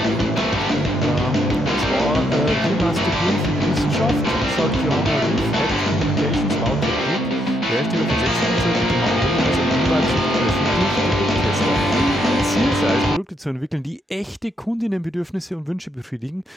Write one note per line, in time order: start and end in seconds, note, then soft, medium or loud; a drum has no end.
0.03 0.18 A1 loud
0.03 0.18 A2 medium
0.03 0.19 E3 medium
0.03 snare loud
0.19 0.34 A1 medium
0.19 0.35 A2 medium
0.19 0.35 E3 medium
0.19 kick loud
0.19 open hi-hat medium
0.36 0.50 C2 medium
0.36 0.52 A2 medium
0.36 0.52 E3 loud
0.36 0.52 A3 medium
0.36 snare loud
0.52 0.66 G1 loud
0.52 0.68 G2 medium
0.52 0.69 D3 loud
0.52 0.69 G3 loud
0.52 kick loud
0.52 crash loud
0.68 0.83 G1 medium
0.68 0.84 G2 medium
0.68 0.84 D3 medium
0.68 snare loud
0.85 0.99 G1 medium
0.85 1.01 G2 medium
0.85 1.01 D3 medium
0.85 kick loud
0.85 open hi-hat medium
1.01 1.15 G1 medium
1.01 1.17 G2 medium
1.01 1.17 D3 medium
1.01 snare loud
1.17 1.31 G1 medium
1.17 1.33 G2 medium
1.17 1.33 D3 medium
1.17 kick loud
1.17 open hi-hat medium
1.33 1.47 G1 medium
1.33 1.49 G2 medium
1.33 1.49 D3 medium
1.33 snare loud
1.50 1.64 D2 medium
1.50 1.65 G2 medium
1.50 1.65 D3 medium
1.50 kick loud
1.50 open hi-hat medium
1.66 1.80 C2 medium
1.66 1.82 G2 medium
1.66 1.82 D3 medium
1.66 1.82 G3 medium
1.66 snare loud
1.83 1.96 C2 medium
1.83 1.98 C3 medium
1.83 1.98 G3 loud
1.83 1.98 C4 loud
1.83 kick loud
1.83 open hi-hat medium
1.98 2.12 C2 medium
1.98 2.13 C3 medium
1.98 2.14 G3 medium
1.98 snare loud
2.15 2.29 C2 medium
2.15 2.30 C3 medium
2.15 2.30 G3 medium
2.15 kick loud
2.15 open hi-hat medium
2.31 2.45 C2 medium
2.31 2.46 C3 medium
2.31 2.46 G3 medium
2.31 snare loud
2.48 2.61 A1 medium
2.48 2.63 A2 loud
2.48 2.63 E3 medium
2.48 2.63 A3 medium
2.48 kick loud
2.48 open hi-hat medium
2.63 2.77 A1 medium
2.63 2.79 A2 medium
2.63 2.79 E3 medium
2.63 snare medium
2.80 2.94 A1 medium
2.80 2.95 A2 medium
2.80 2.95 E3 medium
2.80 kick loud
2.80 open hi-hat medium
2.95 3.09 F#1 medium
2.95 3.11 A2 medium
2.95 3.12 E3 loud
2.95 3.12 A3 medium
2.95 snare medium
3.12 3.26 G1 medium
3.12 3.27 G2 medium
3.12 3.28 D3 medium
3.12 3.28 G3 loud
3.12 kick loud
3.12 splash medium
3.12 crash loud
3.27 3.41 G1 medium
3.27 3.43 G2 medium
3.27 3.43 D3 medium
3.27 snare loud
3.44 3.58 G1 medium
3.44 3.59 G2 medium
3.44 3.59 D3 medium
3.44 kick loud
3.44 open hi-hat medium
3.59 3.73 G1 medium
3.59 3.75 G2 medium
3.59 3.75 D3 medium
3.59 snare medium
3.77 3.91 G1 medium
3.77 3.91 G2 medium
3.77 3.91 D3 medium
3.77 kick loud
3.77 open hi-hat medium
3.92 4.06 G1 medium
3.92 4.07 G2 medium
3.92 4.08 D3 medium
3.92 snare loud
4.09 4.23 D2 medium
4.09 4.23 G2 medium
4.09 4.23 D3 medium
4.09 kick loud
4.09 open hi-hat medium
4.24 4.39 B1 medium
4.24 4.40 G2 medium
4.24 4.40 D3 loud
4.24 4.41 G3 medium
4.24 snare loud
4.41 4.55 C2 loud
4.41 4.57 C3 medium
4.41 4.57 G3 medium
4.41 4.57 C4 loud
4.41 kick loud
4.41 open hi-hat medium
4.58 4.71 C2 medium
4.58 4.72 C3 medium
4.58 4.73 G3 medium
4.58 snare loud
4.73 4.87 C2 medium
4.73 4.89 C3 medium
4.73 4.89 G3 medium
4.73 kick loud
4.73 open hi-hat medium
4.90 5.04 G1 medium
4.90 5.05 C3 medium
4.90 5.05 G3 medium
4.90 snare loud
5.05 5.19 A1 loud
5.05 5.21 A2 medium
5.05 5.21 E3 loud
5.05 5.21 A3 loud
5.05 kick loud
5.05 open hi-hat medium
5.22 5.36 A1 medium
5.22 5.36 A2 medium
5.22 5.37 E3 medium
5.22 snare medium
5.38 5.51 A1 loud
5.38 5.52 A2 medium
5.38 5.52 E3 medium
5.38 kick loud
5.38 open hi-hat medium
5.53 5.68 C2 medium
5.53 5.69 A2 medium
5.53 5.69 E3 medium
5.53 5.69 A3 loud
5.53 snare loud
5.69 5.84 G1 loud
5.69 5.85 G2 loud
5.69 5.85 D3 loud
5.69 5.86 G3 medium
5.69 kick loud
5.69 crash loud
5.86 6.00 G1 medium
5.86 6.01 G2 medium
5.86 6.01 D3 medium
5.86 snare loud
6.01 6.15 G1 medium
6.01 6.16 G2 medium
6.01 6.17 D3 medium
6.01 kick loud
6.01 open hi-hat medium
6.17 6.31 G1 medium
6.17 6.32 G2 medium
6.17 6.33 D3 medium
6.17 snare loud
6.34 6.47 G1 loud
6.34 6.49 G2 medium
6.34 6.49 D3 medium
6.34 kick loud
6.34 open hi-hat medium
6.50 6.64 G1 medium
6.50 6.65 G2 medium
6.50 6.65 D3 medium
6.50 snare loud
6.66 6.80 D2 medium
6.66 6.81 G2 medium
6.66 6.81 D3 medium
6.66 kick loud
6.66 open hi-hat medium
6.82 6.96 D2 medium
6.82 6.98 G2 medium
6.82 6.98 D3 medium
6.82 6.98 G3 loud
6.82 snare loud
6.99 7.14 C3 loud
6.99 7.14 G3 loud
6.99 7.14 C4 loud
7.15 7.29 C3 medium
7.15 7.29 G3 medium
7.31 7.45 C3 medium
7.31 7.45 G3 medium
7.47 7.61 C3 medium
7.47 7.61 G3 medium
7.62 7.77 A2 medium
7.62 7.77 E3 loud
7.62 7.78 A3 loud
7.78 7.92 A2 medium
7.78 7.92 E3 medium
7.93 8.07 A2 medium
7.93 8.08 E3 medium
7.93 snare medium
8.09 8.25 A2 medium
8.09 8.25 E3 medium
8.09 8.25 A3 medium
8.09 floor tom medium
8.25 8.38 A#1 medium
8.25 9.36 A#2 medium
8.25 9.37 F3 medium
8.25 9.38 A#3 loud
8.25 kick loud
8.25 crash loud
8.42 8.55 A#1 medium
8.42 snare loud
8.58 8.70 A#1 medium
8.58 kick loud
8.58 ride medium
8.74 8.86 A#1 medium
8.74 snare loud
8.82 kick medium
8.90 9.02 A#1 loud
8.90 kick loud
8.90 ride medium
9.06 9.18 G1 loud
9.06 snare loud
9.22 9.34 E1 loud
9.22 kick loud
9.22 ride medium
9.38 9.50 F1 medium
9.38 10.64 F2 loud
9.38 10.65 C3 loud
9.38 10.66 F3 loud
9.38 snare loud
9.46 kick medium
9.53 9.65 F1 loud
9.53 kick loud
9.53 ride medium
9.70 9.82 F1 medium
9.70 snare loud
9.85 9.97 F2 loud
9.85 kick loud
9.85 ride medium
10.02 10.13 F1 medium
10.02 snare loud
10.09 kick medium
10.17 10.41 F1 loud
10.17 kick loud
10.17 ride medium
10.34 snare loud
10.48 10.60 F#1 loud
10.48 kick loud
10.48 ride medium
10.64 10.77 G1 medium
10.64 11.90 G2 medium
10.64 11.92 D3 loud
10.64 11.92 G3 loud
10.64 snare loud
10.73 kick medium
10.80 10.93 G1 loud
10.80 kick medium
10.80 crash loud
10.97 11.09 G1 loud
10.97 snare loud
11.12 11.24 G1 loud
11.12 kick loud
11.12 ride medium
11.28 11.40 G1 medium
11.28 snare loud
11.36 kick medium
11.44 11.56 G1 medium
11.44 kick loud
11.44 ride medium
11.60 11.72 F1 loud
11.60 snare loud
11.76 12.00 G1 loud
11.76 kick loud
11.76 ride medium
11.92 13.17 G2 medium
11.92 13.17 D3 loud
11.92 13.17 G3 loud
11.92 snare loud
12.00 kick medium
12.07 12.20 G1 loud
12.07 kick loud
12.07 ride medium
12.23 12.36 G1 medium
12.23 snare loud
12.39 12.52 G2 medium
12.39 kick loud
12.39 ride medium
12.57 12.68 G1 medium
12.57 snare loud
12.64 kick medium
12.71 12.95 G1 medium
12.71 kick loud
12.71 ride medium
12.89 snare loud
13.03 13.15 G1 loud
13.03 kick loud
13.03 ride medium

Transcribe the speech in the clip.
Mhm. Ähm, und zwar, äh, wir masturbieren für die Wissenschaft, sagt Johanna Rief, Head of Communications, Vautech Group. Der Hersteller von Sexspielzeug mit den Marken Womanizer und WeVibe sucht öffentlich Produkttester. Ziel sei es, Produkte zu entwickeln, die echte Kundinnenbedürfnisse und Wünsche befriedigen.